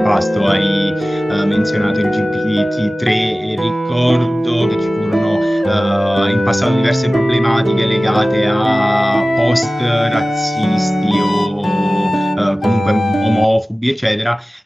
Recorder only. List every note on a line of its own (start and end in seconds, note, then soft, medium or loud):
0.00 0.47 C5 soft
0.46 1.01 B4 soft
1.00 1.53 A4 soft
1.51 3.07 B4 medium
4.60 5.14 A4 medium
5.12 5.65 D5 medium
5.63 6.16 C5 medium
6.14 6.63 B4 medium
6.64 7.14 A4 medium
7.13 7.62 G4 medium
7.63 8.16 A4 medium
8.14 8.64 C5 medium
8.64 9.64 E5 medium
9.62 11.12 F#5 medium
11.11 11.45 B5 medium
11.63 12.32 A5 medium
12.61 13.45 G5 medium